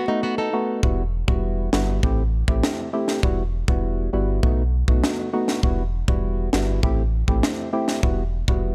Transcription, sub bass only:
0.83 1.23 E1 loud
1.28 1.68 E1 loud
1.73 2.00 G1 medium
2.03 2.43 A1 loud
2.48 2.61 A1 medium
3.23 3.63 E1 loud
3.68 4.08 E1 loud
4.13 4.40 G1 loud
4.43 4.83 B1 loud
4.88 5.01 B1 medium
5.63 6.03 E1 loud
6.08 6.48 E1 loud
6.53 6.80 G1 medium
6.83 7.23 A1 loud
7.28 7.41 A1 medium
8.03 8.43 E1 loud
8.48 8.74 E1 medium

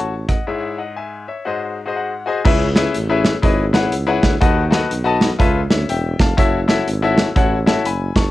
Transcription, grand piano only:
0.00 0.13 F#4 medium
0.00 0.13 A4 medium
0.00 0.13 C#5 medium
0.00 0.28 A5 medium
0.00 0.27 C#6 medium
0.28 0.76 D#5 medium
0.28 0.76 F#5 medium
0.47 1.24 G#2 medium
0.47 0.78 E4 medium
0.47 0.78 G#4 medium
0.47 0.78 C#5 medium
0.47 0.79 E5 medium
0.78 0.96 D#5 soft
0.78 0.96 F#5 medium
0.96 1.26 E5 soft
0.96 1.26 G#5 medium
1.28 1.75 C#5 soft
1.28 1.75 E5 medium
1.45 2.23 G#2 medium
1.45 1.77 F#4 medium
1.45 1.77 G#4 medium
1.45 1.77 C5 medium
1.45 1.77 D#5 medium
1.85 2.11 F#4 medium
1.85 2.11 G#4 medium
1.85 2.11 C5 medium
1.85 2.12 D#5 medium
1.96 2.25 F#5 medium
2.26 2.38 F#4 medium
2.26 2.39 G#4 medium
2.26 2.39 C5 medium
2.26 2.40 D#5 medium
2.26 2.44 G#5 medium
2.44 3.21 C#3 medium
2.44 2.65 E4 loud
2.44 2.65 G#4 medium
2.44 2.65 B4 medium
2.44 2.66 C#5 medium
2.44 2.66 E5 medium
2.76 2.94 E4 loud
2.76 2.94 G#4 medium
2.76 2.95 B4 medium
2.76 2.95 C#5 medium
2.76 2.95 E5 medium
3.09 3.34 E4 medium
3.09 3.34 G#4 medium
3.09 3.34 B4 medium
3.09 3.35 C#5 medium
3.09 3.35 E5 medium
3.42 3.63 E4 medium
3.42 3.64 G#4 medium
3.42 3.64 B4 medium
3.42 3.64 C#5 medium
3.42 3.64 D#5 medium
3.73 3.92 E4 medium
3.73 3.92 G#4 medium
3.73 3.92 B4 medium
3.73 3.93 C#5 medium
3.73 3.93 F#5 medium
4.07 4.32 E4 medium
4.07 4.32 G#4 medium
4.07 4.32 B4 medium
4.07 4.32 C#5 medium
4.07 4.33 F#5 loud
4.41 5.17 D#3 medium
4.41 4.62 F#4 medium
4.41 4.62 A4 medium
4.41 4.62 B4 medium
4.41 4.62 D#5 medium
4.41 4.62 F#5 loud
4.71 4.90 F#4 medium
4.71 4.90 A4 medium
4.71 4.91 B4 medium
4.71 4.91 D#5 medium
4.71 4.91 F#5 loud
5.04 5.30 F#4 loud
5.04 5.30 A4 medium
5.04 5.30 B4 medium
5.04 5.31 D#5 medium
5.04 5.31 A5 loud
5.39 6.15 C#3 medium
5.39 5.60 F4 medium
5.39 5.60 A4 medium
5.39 5.60 B4 medium
5.39 5.60 C#5 medium
5.39 5.61 E5 medium
5.70 5.88 C#5 soft
5.70 5.88 E5 medium
5.89 6.19 E5 medium
5.89 6.18 G5 medium
6.20 6.67 F5 medium
6.20 6.66 A5 medium
6.37 6.58 E4 medium
6.37 6.58 F#4 medium
6.37 6.59 A4 medium
6.37 6.59 C#5 medium
6.37 6.59 E5 loud
6.68 6.87 E4 medium
6.68 6.87 F#4 medium
6.68 6.87 A4 medium
6.68 6.87 C#5 medium
6.68 6.88 E5 medium
7.03 7.27 E4 medium
7.03 7.27 F#4 medium
7.03 7.27 A4 medium
7.03 7.28 C#5 medium
7.03 7.28 E5 loud
7.36 7.56 E4 medium
7.36 7.57 F#4 medium
7.36 7.57 A4 medium
7.36 7.57 C#5 medium
7.36 7.57 F#5 medium
7.66 7.85 E4 medium
7.66 7.85 F#4 medium
7.66 7.85 A4 medium
7.66 7.85 C#5 medium
7.66 7.86 E5 medium
7.86 8.15 G#5 medium
7.86 8.15 B5 medium
8.16 8.31 A5 medium
8.16 8.31 C#6 medium

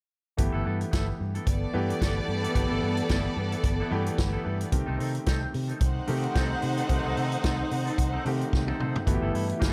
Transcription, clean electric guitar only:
0.38 muted clean electric guitar stroke soft
0.52 0.64 B3 medium
0.52 0.65 E4 medium
0.52 0.66 A4 medium
0.65 0.82 B3 medium
0.65 0.81 E4 medium
0.65 0.79 A4 medium
0.80 muted clean electric guitar stroke soft
0.91 1.12 B3 medium
0.91 1.08 E4 medium
0.91 1.07 A4 medium
1.08 muted clean electric guitar stroke soft
1.20 muted clean electric guitar stroke soft
1.35 1.45 B3 soft
1.35 1.47 E4 medium
1.35 1.47 A4 medium
1.47 muted clean electric guitar stroke soft
1.62 muted clean electric guitar stroke soft
1.90 muted clean electric guitar stroke soft
2.01 2.21 B3 medium
2.01 2.16 E4 medium
2.01 2.15 A4 medium
2.16 muted clean electric guitar stroke soft
2.28 muted clean electric guitar stroke soft
2.43 2.54 B3 soft
2.43 2.55 E4 soft
2.43 2.56 A4 medium
2.56 muted clean electric guitar stroke soft
2.70 2.82 B3 medium
2.70 2.83 E4 medium
2.70 2.84 A4 medium
2.83 2.99 B3 medium
2.83 2.98 E4 medium
2.83 2.97 A4 medium
2.98 muted clean electric guitar stroke soft
3.10 3.30 B3 medium
3.10 3.27 E4 medium
3.10 3.25 A4 medium
3.26 muted clean electric guitar stroke soft
3.38 muted clean electric guitar stroke soft
3.52 3.63 B3 soft
3.52 3.64 E4 soft
3.52 3.65 A4 medium
3.64 muted clean electric guitar stroke soft
3.80 3.91 B3 medium
3.80 3.92 E4 medium
3.80 3.92 A4 medium
3.92 muted clean electric guitar stroke soft
4.07 muted clean electric guitar stroke soft
4.17 muted clean electric guitar stroke soft
4.33 4.43 B3 medium
4.33 4.44 E4 medium
4.33 4.45 A4 medium
4.44 4.61 B3 medium
4.44 4.60 E4 medium
4.44 4.59 A4 medium
4.60 muted clean electric guitar stroke soft
4.71 muted clean electric guitar stroke soft
4.86 4.97 C4 medium
4.86 4.99 D#4 medium
4.86 4.99 A4 medium
4.98 5.15 C4 medium
4.98 5.14 D#4 medium
4.98 5.12 A4 soft
5.14 muted clean electric guitar stroke soft
5.26 5.47 C4 medium
5.26 5.42 D#4 medium
5.26 5.41 A4 medium
5.42 muted clean electric guitar stroke soft
5.53 muted clean electric guitar stroke soft
5.68 5.80 C4 soft
5.68 5.80 D#4 soft
5.68 5.81 A4 soft
5.81 muted clean electric guitar stroke soft
5.96 muted clean electric guitar stroke soft
6.24 muted clean electric guitar stroke soft
6.35 6.55 C4 medium
6.35 6.51 D#4 medium
6.35 6.49 A4 medium
6.51 muted clean electric guitar stroke soft
6.63 muted clean electric guitar stroke soft
6.77 6.88 C4 soft
6.77 6.89 D#4 soft
6.77 6.90 A4 soft
6.89 muted clean electric guitar stroke soft
7.04 7.15 C4 medium
7.04 7.16 D#4 medium
7.04 7.17 A4 medium
7.16 7.33 C4 medium
7.16 7.32 D#4 medium
7.16 7.31 A4 medium
7.32 muted clean electric guitar stroke soft
7.44 7.64 C4 medium
7.44 7.59 D#4 medium
7.44 7.58 A4 medium
7.59 muted clean electric guitar stroke soft
7.85 7.97 C4 soft
7.85 7.98 D#4 soft
7.85 7.98 A4 medium
7.98 muted clean electric guitar stroke soft
8.13 8.24 C4 medium
8.13 8.25 D#4 medium
8.13 8.25 A4 medium
8.25 muted clean electric guitar stroke soft
8.41 muted clean electric guitar stroke soft
8.53 muted clean electric guitar stroke soft
8.68 8.79 C4 medium
8.68 8.80 D#4 medium
8.68 8.81 A4 medium
8.80 8.96 C4 medium
8.80 8.95 D#4 medium
8.80 8.94 A4 medium
8.95 muted clean electric guitar stroke soft
9.07 muted clean electric guitar stroke soft
9.22 9.32 B3 medium
9.22 9.34 E4 medium
9.22 9.34 A4 medium
9.34 9.50 B3 medium
9.34 9.49 E4 medium
9.34 9.47 A4 medium
9.48 muted clean electric guitar stroke soft
9.59 9.72 B3 medium
9.59 9.72 E4 medium
9.59 9.72 A4 medium

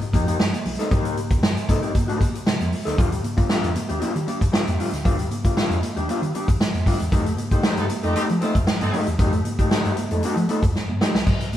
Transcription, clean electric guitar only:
0.02 muted clean electric guitar stroke soft
0.13 0.27 A#3 medium
0.13 0.26 D#4 medium
0.13 0.26 G4 medium
0.27 0.38 A#3 medium
0.27 0.39 D#4 medium
0.27 0.40 G4 medium
0.39 muted clean electric guitar stroke soft
0.52 muted clean electric guitar stroke soft
0.79 0.89 A#3 medium
0.79 0.90 D#4 medium
0.79 0.92 A4 medium
0.90 1.15 A#3 medium
0.90 1.15 D#4 medium
0.90 1.16 G4 loud
1.31 muted clean electric guitar stroke soft
1.43 muted clean electric guitar stroke soft
1.56 muted clean electric guitar stroke soft
1.69 1.83 A#3 medium
1.69 1.82 D#4 medium
1.69 1.82 A4 medium
1.82 1.93 A#3 medium
1.82 1.94 D#4 soft
1.82 1.94 G4 medium
1.94 muted clean electric guitar stroke soft
2.08 2.19 A#3 medium
2.08 2.20 D#4 medium
2.08 2.21 G4 medium
2.21 muted clean electric guitar stroke soft
2.34 muted clean electric guitar stroke soft
2.46 muted clean electric guitar stroke medium
2.60 muted clean electric guitar stroke soft
2.85 2.97 A#3 medium
2.85 2.98 D#4 medium
2.85 2.99 A4 medium
2.98 3.17 G3 medium
2.98 3.12 D4 medium
2.98 3.11 F4 medium
3.12 muted clean electric guitar stroke soft
3.24 muted clean electric guitar stroke soft
3.37 3.49 G3 medium
3.37 3.49 D4 medium
3.37 3.50 F4 medium
3.50 3.69 G3 medium
3.50 3.69 D4 medium
3.50 3.70 F4 medium
3.75 muted clean electric guitar stroke soft
3.89 3.99 G3 medium
3.89 4.00 D4 medium
3.89 4.02 G4 medium
4.00 4.22 G3 medium
4.00 4.15 D4 medium
4.00 4.14 F4 medium
4.15 muted clean electric guitar stroke soft
4.27 4.42 G3 medium
4.27 4.41 D4 medium
4.27 4.41 G4 medium
4.41 muted clean electric guitar stroke soft
4.52 4.72 G3 medium
4.52 4.66 D4 medium
4.52 4.65 F4 medium
4.66 muted clean electric guitar stroke soft
4.79 4.94 G3 medium
4.79 4.93 D4 medium
4.79 4.91 F4 medium
4.92 muted clean electric guitar stroke soft
5.04 5.24 G3 medium
5.04 5.19 D4 medium
5.04 5.18 F4 medium
5.19 muted clean electric guitar stroke soft
5.31 muted clean electric guitar stroke soft
5.45 5.56 G3 soft
5.45 5.57 D4 soft
5.45 5.58 F4 medium
5.57 5.76 G3 medium
5.57 5.77 D4 medium
5.57 5.77 F4 loud
5.83 muted clean electric guitar stroke soft
5.96 6.08 G3 medium
5.96 6.09 D4 medium
5.96 6.10 G4 medium
6.09 6.28 G3 medium
6.09 6.24 D4 medium
6.09 6.22 F4 medium
6.23 muted clean electric guitar stroke soft
6.34 6.50 G3 medium
6.34 6.49 D4 medium
6.34 6.48 G4 medium
6.48 muted clean electric guitar stroke soft
6.60 muted clean electric guitar stroke soft
6.86 7.02 G3 medium
6.86 7.01 D4 medium
6.86 6.99 F4 medium
7.00 muted clean electric guitar stroke soft
7.12 7.31 A3 medium
7.12 7.26 D#4 medium
7.12 7.24 G4 medium
7.26 muted clean electric guitar stroke soft
7.39 muted clean electric guitar stroke soft
7.52 7.63 A3 soft
7.52 7.65 D#4 medium
7.52 7.65 G4 medium
7.65 7.83 A3 medium
7.65 7.84 D#4 medium
7.65 7.84 G4 loud
7.90 muted clean electric guitar stroke soft
8.03 8.15 A3 soft
8.03 8.16 D#4 medium
8.03 8.17 A4 medium
8.16 8.35 A3 medium
8.16 8.29 D#4 medium
8.16 8.28 G4 loud
8.29 muted clean electric guitar stroke soft
8.41 8.57 A3 medium
8.41 8.56 D#4 medium
8.41 8.55 A4 medium
8.56 muted clean electric guitar stroke medium
8.68 muted clean electric guitar stroke soft
8.94 9.09 A3 medium
8.94 9.08 D#4 medium
8.94 9.07 G4 medium
9.08 muted clean electric guitar stroke soft
9.20 9.39 A3 medium
9.20 9.34 D#4 medium
9.20 9.32 G4 loud
9.33 muted clean electric guitar stroke medium
9.46 muted clean electric guitar stroke soft
9.59 9.70 A3 medium
9.59 9.72 D#4 medium
9.59 9.73 G4 medium
9.72 9.90 A3 medium
9.72 9.91 D#4 medium
9.72 9.92 G4 loud
9.98 muted clean electric guitar stroke soft
10.11 10.23 A3 soft
10.11 10.23 D#4 medium
10.11 10.25 A4 medium
10.24 10.44 A3 medium
10.24 10.37 D#4 medium
10.24 10.36 G4 loud
10.37 muted clean electric guitar stroke soft
10.49 10.64 A3 medium
10.49 10.63 D#4 medium
10.49 10.63 A4 medium
10.63 muted clean electric guitar stroke soft
10.75 muted clean electric guitar stroke soft
11.01 11.16 A3 medium
11.01 11.15 D#4 medium
11.01 11.14 G4 medium
11.15 muted clean electric guitar stroke soft

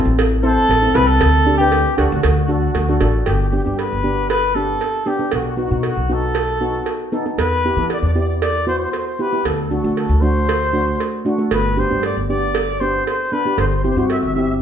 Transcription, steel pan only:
0.00 0.24 C4 medium
0.00 0.24 E4 medium
0.00 0.24 A4 medium
0.43 0.67 C4 medium
0.43 0.67 E4 medium
0.43 0.67 C5 medium
0.82 0.90 C4 medium
0.82 0.90 E4 medium
0.82 0.90 A4 medium
0.94 1.21 C4 medium
0.94 1.21 E4 medium
0.94 1.21 A4 medium
1.46 1.54 D4 medium
1.46 1.54 G4 medium
1.46 1.55 A4 medium
1.60 1.83 D4 medium
1.60 1.83 G4 medium
1.60 1.83 B4 medium
1.97 2.23 D4 medium
1.97 2.23 G4 medium
1.97 2.24 A4 medium
2.48 2.72 D4 medium
2.48 2.72 F#4 medium
2.48 2.72 A4 medium
2.89 2.96 D4 medium
2.89 2.96 F#4 medium
2.89 2.96 A4 medium
3.01 3.27 D4 medium
3.01 3.27 F#4 medium
3.01 3.27 A4 medium
3.52 3.60 B3 medium
3.52 3.60 D4 medium
3.52 3.60 G4 medium
3.65 3.89 B3 medium
3.65 3.88 D4 medium
3.65 3.89 G4 medium
4.04 4.35 B3 medium
4.04 4.35 D4 medium
4.04 4.35 G4 medium
4.55 4.86 B3 medium
4.55 4.86 D4 medium
4.55 4.86 G4 medium
5.06 5.14 B3 medium
5.06 5.14 D4 medium
5.06 5.14 G4 medium
5.19 5.32 B3 medium
5.19 5.32 D4 medium
5.19 5.32 A4 medium
5.57 5.66 B3 medium
5.57 5.66 D#4 medium
5.57 5.66 F#4 medium
5.71 5.94 B3 medium
5.71 5.94 D#4 medium
5.71 5.94 F#4 medium
6.09 6.41 B3 medium
6.09 6.41 D#4 medium
6.09 6.41 F#4 medium
6.61 6.92 B3 medium
6.61 6.92 D#4 medium
6.61 6.92 F#4 medium
7.12 7.21 B3 medium
7.12 7.21 D#4 medium
7.12 7.21 A4 medium
7.26 7.38 B3 medium
7.26 7.38 D#4 medium
7.26 7.39 A4 medium
7.65 7.73 B3 medium
7.65 7.73 E4 medium
7.65 7.73 G4 medium
7.78 8.01 B3 medium
7.78 8.01 E4 medium
7.78 8.01 A4 medium
8.16 8.47 B3 medium
8.16 8.47 E4 medium
8.16 8.47 G4 medium
8.67 8.98 B3 medium
8.67 8.98 E4 medium
8.67 8.98 F#4 medium
9.19 9.27 B3 medium
9.19 9.27 E4 medium
9.19 9.27 G4 medium
9.33 9.45 B3 medium
9.33 9.45 E4 medium
9.33 9.45 G4 medium
9.71 9.79 A3 medium
9.71 9.79 D4 medium
9.71 9.79 F#4 medium
9.84 10.07 A3 medium
9.84 10.07 D4 medium
9.84 10.07 F#4 medium
10.22 10.53 A3 medium
10.22 10.53 D4 medium
10.22 10.54 F#4 medium
10.73 11.05 A3 medium
10.73 11.05 D4 medium
10.73 11.05 F#4 medium
11.25 11.33 A3 medium
11.25 11.33 D4 medium
11.25 11.33 F#4 medium
11.38 11.51 A3 medium
11.38 11.51 D4 medium
11.38 11.51 A4 medium
11.77 11.85 B3 medium
11.77 11.85 D4 medium
11.77 11.85 G4 medium
11.90 12.13 B3 medium
11.90 12.13 D4 medium
11.90 12.13 G4 medium
12.30 12.60 B3 medium
12.30 12.60 D4 medium
12.30 12.60 G4 medium
12.81 13.12 B3 medium
12.81 13.12 D4 medium
12.81 13.12 G4 medium
13.32 13.40 B3 medium
13.32 13.40 D4 medium
13.32 13.40 A4 medium
13.45 13.58 B3 medium
13.45 13.58 D4 medium
13.45 13.58 G4 medium
13.84 13.92 C4 medium
13.84 13.92 E4 medium
13.84 13.92 G4 medium
13.97 14.20 C4 medium
13.97 14.20 E4 medium
13.97 14.20 F#4 medium
14.36 14.62 C4 medium
14.36 14.62 E4 medium
14.36 14.62 G4 medium

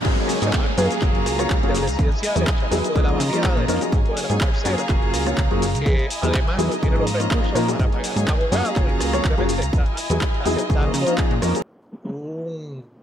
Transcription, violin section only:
0.05 1.97 G#4 medium
0.05 0.77 C#5 medium
0.05 0.77 G#5 medium
0.77 1.97 F5 medium
0.77 1.97 A#5 medium
1.99 2.94 E4 medium
1.99 3.90 D#5 medium
1.99 2.95 G#5 medium
2.96 3.91 F4 medium
2.96 3.91 A#5 medium
3.92 5.84 G#4 medium
3.92 4.64 C#5 medium
3.92 4.64 G#5 medium
4.65 5.85 F5 medium
4.65 5.85 A#5 medium
5.86 6.82 E4 medium
5.86 7.77 D#5 medium
5.86 6.82 G#5 medium
6.82 7.78 F4 medium
6.82 7.78 A#5 medium
7.79 9.71 G#4 medium
7.79 8.51 C#5 medium
7.79 8.51 G#5 medium
8.52 9.72 F5 medium
8.52 9.72 A#5 medium
9.73 10.69 E4 medium
9.73 11.62 D#5 medium
9.73 10.69 G#5 medium
10.69 11.62 F4 medium
10.69 11.62 A#5 medium

